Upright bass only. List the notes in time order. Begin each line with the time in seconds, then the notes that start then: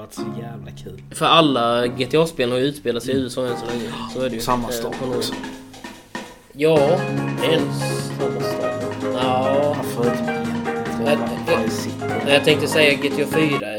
0.18 C#2
1.84 F#2
3.48 D#2
5.12 G#1
6.76 C#2
7.08 C#2
7.39 C#2
7.58 C#2
7.99 C#2
8.19 C#2
8.40 G#1
8.72 G#1
9.02 G#1
9.22 G#1
9.62 G#1
9.84 C#2
10.04 D#2
10.36 D#2
10.65 D#2
10.86 D#2
11.27 D#2
11.48 D#2
11.68 G#1
11.99 G#1
12.30 G#1
12.50 G#1
12.91 G#1
13.11 G#2
13.32 C#2